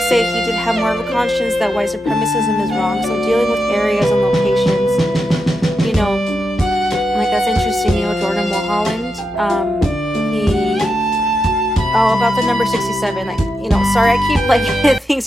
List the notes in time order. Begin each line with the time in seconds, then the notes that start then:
Already playing: G3 D4 B4 D5 F5
0.10 F3
0.44 C4
0.76 A4 D5
1.05 C4 D5
1.11 C5
1.72 A4
2.06 D3 A5
2.38 A3
2.71 C4 F#5
3.02 F#4 D5
3.68 C4
4.00 C3 B4, snare
4.33 G3, snare
4.65 B3, snare
4.97 E4, snare
5.15 snare
5.30 snare
5.46 snare
5.62 B3, snare
5.79 snare
5.94 G3 D5, kick, closed hi-hat
6.27 D4, closed hi-hat
6.59 F#4 F#5, kick, closed hi-hat
6.91 B4 F#5, cross-stick, closed hi-hat
7.24 closed hi-hat
7.54 F#4, kick, closed hi-hat
7.87 F3, kick, closed hi-hat
7.93 F5
8.21 C4, closed hi-hat
8.52 F4, closed hi-hat
8.85 A4, cross-stick, closed hi-hat
9.18 G5, closed hi-hat
9.34 E5
9.49 F4 F5, closed hi-hat
9.81 D3 D5, kick, closed hi-hat
10.14 A3, closed hi-hat
10.46 F#4 F#5, kick, closed hi-hat
10.79 A4 A5, cross-stick, closed hi-hat
11.12 closed hi-hat
11.44 F#4, kick, closed hi-hat
11.76 C3 B5, kick, closed hi-hat
12.09 G3, closed hi-hat
12.41 E4, closed hi-hat
12.73 G4, cross-stick, closed hi-hat
13.07 closed hi-hat
13.38 E4, kick, closed hi-hat
13.71 G1 G3 B5, kick, closed hi-hat
14.03 D4, closed hi-hat
14.35 B4 G5, kick, closed hi-hat
14.67 D5, cross-stick, closed hi-hat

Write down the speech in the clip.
say he did have more of a conscience that white supremacism is wrong. So dealing with areas and locations, you know, like that's interesting, you know, Jordan Mulholland, um, he oh about the number 67, like, you know, sorry, I keep like things